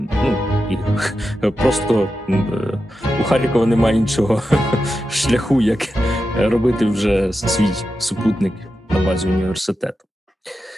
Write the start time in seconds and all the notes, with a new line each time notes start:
0.11 G#1 G#2 D#4 G#4 B4, taiko
0.48 G#1 G#2 D#4 G#4
0.84 G#1 G#2 B3 D#4
1.22 taiko
1.58 G#1 G#2 D#4 G#4 B4
2.31 G#1 G#2 B3 D#4
3.04 C#2 C#3 F4 G#4 C#5
3.40 C#2 C#3 F4 G#4
3.77 C#2 C#3 C#4 F4
4.51 C#2 C#3 F4 G#4 C#5
5.24 C#2 C#3 C#4 F4
5.97 A#1 A#2 F4 A#4 C#5, taiko
6.34 A#1 A#2 F4 A#4
6.70 A#1 A#2 C#4 F4
7.08 taiko
7.43 A#1 A#2 F4 A#4 C#5
8.16 A#1 A#2 C#4 F4
8.90 D#2 D#3 F#4 A#4 D#5
9.27 D#2 D#3 F#4 A#4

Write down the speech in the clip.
Ну і просто у Харкова немає іншого шляху, як робити вже свій супутник на базі університету.